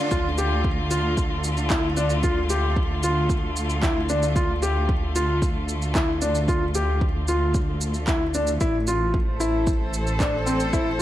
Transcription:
Already playing: string quartet D3 A3 F4, riser
0.11 detuned saw bass D2, felt piano F4, kick, shaker
0.38 felt piano G4, shaker
0.64 kick
0.91 felt piano F4, shaker
1.17 kick, shaker
1.44 shaker
1.57 shaker
1.70 felt piano E4, kick, clap, shaker
1.97 felt piano D4, shaker
2.10 shaker
2.23 felt piano F4, kick, shaker
2.50 felt piano G4, shaker
2.76 kick
3.03 felt piano F4, shaker
3.30 kick, shaker
3.56 shaker
3.70 shaker
3.83 felt piano E4, kick, clap, shaker
4.09 felt piano D4, shaker
4.23 shaker
4.36 felt piano F4, kick, shaker
4.62 felt piano G4, shaker
4.89 kick
5.16 felt piano F4, shaker
5.42 kick, shaker
5.69 shaker
5.82 shaker
5.95 felt piano E4, kick, clap, shaker
6.22 felt piano D4, shaker
6.35 shaker
6.48 felt piano F4, kick, shaker
6.75 felt piano G4, shaker
7.01 kick
7.28 felt piano F4, shaker
7.54 kick, shaker
7.81 shaker
7.94 shaker
8.07 felt piano E4, kick, clap, shaker
8.34 felt piano D4, shaker
8.47 shaker
8.61 detuned saw bass A1, felt piano E4, kick, shaker
8.87 felt piano F4, shaker
9.14 kick
9.21 string quartet C5
9.32 string quartet A4
9.40 felt piano E4, shaker
9.67 kick, shaker
9.93 shaker
10.07 shaker
10.20 felt piano D4, kick, clap, shaker
10.46 felt piano C4, shaker
10.60 shaker
10.73 felt piano E4, kick, shaker

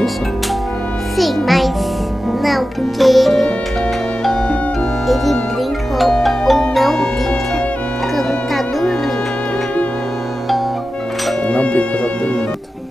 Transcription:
Already playing: baritone saxophone G#2, tenor saxophone B3, alto saxophone F4, soprano saxophone C#5
0.13 tenor saxophone B3, alto saxophone F4
0.64 baritone saxophone G#2, soprano saxophone B4
1.17 tenor saxophone B3, alto saxophone F4
1.68 baritone saxophone G#2
2.19 tenor saxophone B3, alto saxophone F4
2.69 baritone saxophone A#2, soprano saxophone A#4
3.20 tenor saxophone C#4, alto saxophone F#4
3.71 baritone saxophone A#2
4.22 tenor saxophone C#4, alto saxophone F#4, soprano saxophone F#5
4.72 baritone saxophone B2, tenor saxophone D#4, alto saxophone G#4, soprano saxophone F5
5.23 tenor saxophone D#4, alto saxophone G#4
5.66 soprano saxophone F5
5.72 baritone saxophone B2, soprano saxophone D#5
6.22 tenor saxophone D#4, alto saxophone G#4
6.74 baritone saxophone B2, soprano saxophone C#5
7.25 tenor saxophone C#4, alto saxophone F4
7.75 baritone saxophone B2, soprano saxophone B4
8.24 tenor saxophone C#4, alto saxophone F4
8.74 baritone saxophone B2, soprano saxophone G#4
9.25 tenor saxophone C#4, alto saxophone F4
9.79 baritone saxophone B2
10.36 tenor saxophone C#4, alto saxophone F4
10.91 baritone saxophone A#2, tenor saxophone C#4, alto saxophone F#4, soprano saxophone C#5
12.47 soprano saxophone D#5

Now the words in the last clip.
isso? Sim, mas não, porque ele. Ele brinca ou- ou não brinca quando tá dormindo. Ele não brinca quando tá dormindo.